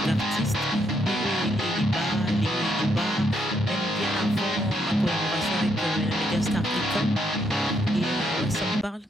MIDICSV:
0, 0, Header, 1, 2, 480
1, 0, Start_track
1, 0, Tempo, 348432
1, 1711, Time_signature, 4, 2, 24, 8
1, 12141, End_track
2, 0, Start_track
2, 0, Title_t, "Distorted electric guitar"
2, 0, Program_c, 0, 30
2, 50, Note_on_c, 0, 37, 68
2, 54, Note_on_c, 0, 44, 86
2, 232, Note_off_c, 0, 37, 0
2, 234, Note_off_c, 0, 44, 0
2, 265, Note_on_c, 0, 44, 92
2, 274, Note_on_c, 0, 51, 89
2, 278, Note_on_c, 0, 56, 100
2, 495, Note_off_c, 0, 44, 0
2, 503, Note_on_c, 0, 37, 59
2, 505, Note_off_c, 0, 51, 0
2, 507, Note_off_c, 0, 56, 0
2, 512, Note_on_c, 0, 44, 66
2, 699, Note_off_c, 0, 37, 0
2, 703, Note_off_c, 0, 44, 0
2, 752, Note_on_c, 0, 37, 82
2, 756, Note_on_c, 0, 44, 89
2, 766, Note_on_c, 0, 49, 105
2, 968, Note_off_c, 0, 37, 0
2, 981, Note_off_c, 0, 44, 0
2, 984, Note_on_c, 0, 37, 70
2, 991, Note_off_c, 0, 49, 0
2, 998, Note_on_c, 0, 44, 80
2, 1180, Note_off_c, 0, 37, 0
2, 1186, Note_off_c, 0, 44, 0
2, 1232, Note_on_c, 0, 37, 59
2, 1239, Note_on_c, 0, 44, 69
2, 1423, Note_off_c, 0, 37, 0
2, 1427, Note_off_c, 0, 44, 0
2, 1465, Note_on_c, 0, 47, 89
2, 1472, Note_on_c, 0, 54, 104
2, 1480, Note_on_c, 0, 59, 95
2, 1700, Note_off_c, 0, 47, 0
2, 1704, Note_off_c, 0, 54, 0
2, 1708, Note_off_c, 0, 59, 0
2, 1715, Note_on_c, 0, 37, 84
2, 1726, Note_on_c, 0, 44, 93
2, 1726, Note_on_c, 0, 49, 92
2, 1940, Note_off_c, 0, 37, 0
2, 1945, Note_off_c, 0, 44, 0
2, 1951, Note_off_c, 0, 49, 0
2, 1956, Note_on_c, 0, 37, 68
2, 1961, Note_on_c, 0, 44, 83
2, 2145, Note_off_c, 0, 37, 0
2, 2148, Note_off_c, 0, 44, 0
2, 2191, Note_on_c, 0, 44, 92
2, 2201, Note_on_c, 0, 51, 97
2, 2210, Note_on_c, 0, 56, 101
2, 2413, Note_off_c, 0, 44, 0
2, 2421, Note_on_c, 0, 37, 59
2, 2424, Note_off_c, 0, 51, 0
2, 2429, Note_on_c, 0, 44, 81
2, 2433, Note_off_c, 0, 56, 0
2, 2617, Note_off_c, 0, 37, 0
2, 2621, Note_off_c, 0, 44, 0
2, 2650, Note_on_c, 0, 37, 89
2, 2652, Note_on_c, 0, 44, 84
2, 2661, Note_on_c, 0, 49, 100
2, 2866, Note_off_c, 0, 37, 0
2, 2874, Note_off_c, 0, 44, 0
2, 2882, Note_on_c, 0, 37, 63
2, 2890, Note_on_c, 0, 44, 72
2, 2898, Note_off_c, 0, 49, 0
2, 3088, Note_off_c, 0, 37, 0
2, 3092, Note_off_c, 0, 44, 0
2, 3132, Note_on_c, 0, 37, 71
2, 3140, Note_on_c, 0, 44, 76
2, 3333, Note_off_c, 0, 37, 0
2, 3337, Note_off_c, 0, 44, 0
2, 3373, Note_on_c, 0, 47, 97
2, 3377, Note_on_c, 0, 59, 108
2, 3380, Note_on_c, 0, 54, 97
2, 3607, Note_off_c, 0, 47, 0
2, 3609, Note_off_c, 0, 54, 0
2, 3613, Note_on_c, 0, 37, 102
2, 3615, Note_on_c, 0, 44, 94
2, 3616, Note_off_c, 0, 59, 0
2, 3622, Note_on_c, 0, 49, 102
2, 3839, Note_off_c, 0, 37, 0
2, 3848, Note_off_c, 0, 44, 0
2, 3856, Note_on_c, 0, 37, 71
2, 3858, Note_off_c, 0, 49, 0
2, 3865, Note_on_c, 0, 44, 84
2, 4054, Note_off_c, 0, 37, 0
2, 4059, Note_off_c, 0, 44, 0
2, 4093, Note_on_c, 0, 51, 97
2, 4097, Note_on_c, 0, 44, 85
2, 4104, Note_on_c, 0, 56, 110
2, 4334, Note_off_c, 0, 51, 0
2, 4336, Note_off_c, 0, 44, 0
2, 4339, Note_off_c, 0, 56, 0
2, 4352, Note_on_c, 0, 37, 68
2, 4357, Note_on_c, 0, 44, 71
2, 4542, Note_off_c, 0, 37, 0
2, 4545, Note_off_c, 0, 44, 0
2, 4582, Note_on_c, 0, 44, 96
2, 4584, Note_on_c, 0, 37, 89
2, 4596, Note_on_c, 0, 49, 94
2, 4800, Note_off_c, 0, 37, 0
2, 4806, Note_off_c, 0, 44, 0
2, 4817, Note_on_c, 0, 37, 74
2, 4823, Note_on_c, 0, 44, 78
2, 4825, Note_off_c, 0, 49, 0
2, 5014, Note_off_c, 0, 37, 0
2, 5017, Note_off_c, 0, 44, 0
2, 5055, Note_on_c, 0, 44, 97
2, 5064, Note_on_c, 0, 51, 103
2, 5068, Note_on_c, 0, 56, 99
2, 5519, Note_off_c, 0, 44, 0
2, 5530, Note_off_c, 0, 51, 0
2, 5533, Note_on_c, 0, 37, 97
2, 5536, Note_on_c, 0, 44, 98
2, 5538, Note_off_c, 0, 56, 0
2, 5544, Note_on_c, 0, 49, 99
2, 5767, Note_off_c, 0, 37, 0
2, 5775, Note_off_c, 0, 44, 0
2, 5779, Note_off_c, 0, 49, 0
2, 5784, Note_on_c, 0, 37, 77
2, 5794, Note_on_c, 0, 44, 79
2, 5978, Note_off_c, 0, 37, 0
2, 5983, Note_off_c, 0, 44, 0
2, 6019, Note_on_c, 0, 44, 95
2, 6029, Note_on_c, 0, 51, 83
2, 6032, Note_on_c, 0, 56, 113
2, 6243, Note_off_c, 0, 44, 0
2, 6252, Note_on_c, 0, 37, 60
2, 6254, Note_off_c, 0, 51, 0
2, 6259, Note_on_c, 0, 44, 68
2, 6263, Note_off_c, 0, 56, 0
2, 6452, Note_off_c, 0, 37, 0
2, 6456, Note_off_c, 0, 44, 0
2, 6491, Note_on_c, 0, 37, 95
2, 6501, Note_on_c, 0, 44, 86
2, 6510, Note_on_c, 0, 49, 98
2, 6732, Note_off_c, 0, 37, 0
2, 6738, Note_off_c, 0, 44, 0
2, 6742, Note_off_c, 0, 49, 0
2, 6760, Note_on_c, 0, 44, 73
2, 6761, Note_on_c, 0, 37, 74
2, 6946, Note_off_c, 0, 44, 0
2, 6947, Note_off_c, 0, 37, 0
2, 6983, Note_on_c, 0, 44, 94
2, 6990, Note_on_c, 0, 51, 98
2, 7000, Note_on_c, 0, 56, 91
2, 7459, Note_off_c, 0, 44, 0
2, 7463, Note_off_c, 0, 51, 0
2, 7464, Note_on_c, 0, 37, 97
2, 7468, Note_off_c, 0, 56, 0
2, 7475, Note_on_c, 0, 49, 93
2, 7477, Note_on_c, 0, 44, 92
2, 7694, Note_off_c, 0, 37, 0
2, 7702, Note_off_c, 0, 44, 0
2, 7705, Note_off_c, 0, 49, 0
2, 7711, Note_on_c, 0, 37, 72
2, 7719, Note_on_c, 0, 44, 84
2, 7902, Note_off_c, 0, 37, 0
2, 7906, Note_off_c, 0, 44, 0
2, 7949, Note_on_c, 0, 44, 84
2, 7949, Note_on_c, 0, 51, 95
2, 7954, Note_on_c, 0, 56, 102
2, 8170, Note_off_c, 0, 44, 0
2, 8181, Note_off_c, 0, 51, 0
2, 8182, Note_on_c, 0, 37, 62
2, 8185, Note_off_c, 0, 56, 0
2, 8187, Note_on_c, 0, 44, 75
2, 8378, Note_off_c, 0, 37, 0
2, 8380, Note_off_c, 0, 44, 0
2, 8419, Note_on_c, 0, 37, 107
2, 8428, Note_on_c, 0, 49, 107
2, 8434, Note_on_c, 0, 44, 90
2, 8653, Note_off_c, 0, 44, 0
2, 8657, Note_off_c, 0, 37, 0
2, 8662, Note_off_c, 0, 49, 0
2, 8670, Note_on_c, 0, 44, 77
2, 8673, Note_on_c, 0, 37, 67
2, 8862, Note_off_c, 0, 44, 0
2, 8863, Note_off_c, 0, 37, 0
2, 8896, Note_on_c, 0, 37, 67
2, 8904, Note_on_c, 0, 44, 64
2, 9095, Note_off_c, 0, 37, 0
2, 9099, Note_off_c, 0, 44, 0
2, 9149, Note_on_c, 0, 47, 102
2, 9149, Note_on_c, 0, 54, 105
2, 9153, Note_on_c, 0, 59, 99
2, 9378, Note_off_c, 0, 47, 0
2, 9382, Note_off_c, 0, 54, 0
2, 9384, Note_on_c, 0, 37, 89
2, 9385, Note_off_c, 0, 59, 0
2, 9390, Note_on_c, 0, 44, 88
2, 9395, Note_on_c, 0, 49, 98
2, 9595, Note_off_c, 0, 37, 0
2, 9605, Note_off_c, 0, 44, 0
2, 9612, Note_on_c, 0, 37, 69
2, 9622, Note_on_c, 0, 44, 78
2, 9626, Note_off_c, 0, 49, 0
2, 9813, Note_off_c, 0, 37, 0
2, 9818, Note_off_c, 0, 44, 0
2, 9867, Note_on_c, 0, 44, 82
2, 9871, Note_on_c, 0, 56, 98
2, 9872, Note_on_c, 0, 51, 109
2, 10095, Note_off_c, 0, 44, 0
2, 10101, Note_on_c, 0, 37, 70
2, 10103, Note_off_c, 0, 56, 0
2, 10104, Note_off_c, 0, 51, 0
2, 10115, Note_on_c, 0, 44, 66
2, 10298, Note_off_c, 0, 37, 0
2, 10305, Note_off_c, 0, 44, 0
2, 10339, Note_on_c, 0, 37, 91
2, 10351, Note_on_c, 0, 44, 103
2, 10354, Note_on_c, 0, 49, 101
2, 10577, Note_off_c, 0, 37, 0
2, 10584, Note_off_c, 0, 44, 0
2, 10585, Note_off_c, 0, 49, 0
2, 10600, Note_on_c, 0, 37, 65
2, 10601, Note_on_c, 0, 44, 78
2, 10787, Note_off_c, 0, 37, 0
2, 10788, Note_off_c, 0, 44, 0
2, 10836, Note_on_c, 0, 37, 66
2, 10844, Note_on_c, 0, 44, 75
2, 11025, Note_off_c, 0, 37, 0
2, 11029, Note_off_c, 0, 44, 0
2, 11056, Note_on_c, 0, 47, 85
2, 11061, Note_on_c, 0, 54, 109
2, 11069, Note_on_c, 0, 59, 109
2, 11291, Note_off_c, 0, 47, 0
2, 11296, Note_on_c, 0, 37, 95
2, 11299, Note_off_c, 0, 54, 0
2, 11299, Note_off_c, 0, 59, 0
2, 11304, Note_on_c, 0, 49, 113
2, 11306, Note_on_c, 0, 44, 101
2, 11528, Note_off_c, 0, 44, 0
2, 11532, Note_off_c, 0, 37, 0
2, 11540, Note_off_c, 0, 49, 0
2, 11545, Note_on_c, 0, 44, 75
2, 11549, Note_on_c, 0, 37, 73
2, 11739, Note_off_c, 0, 44, 0
2, 11741, Note_off_c, 0, 37, 0
2, 11772, Note_on_c, 0, 44, 91
2, 11782, Note_on_c, 0, 51, 92
2, 11784, Note_on_c, 0, 56, 110
2, 12014, Note_off_c, 0, 44, 0
2, 12019, Note_off_c, 0, 51, 0
2, 12019, Note_off_c, 0, 56, 0
2, 12026, Note_on_c, 0, 37, 68
2, 12033, Note_on_c, 0, 44, 69
2, 12141, Note_off_c, 0, 37, 0
2, 12141, Note_off_c, 0, 44, 0
2, 12141, End_track
0, 0, End_of_file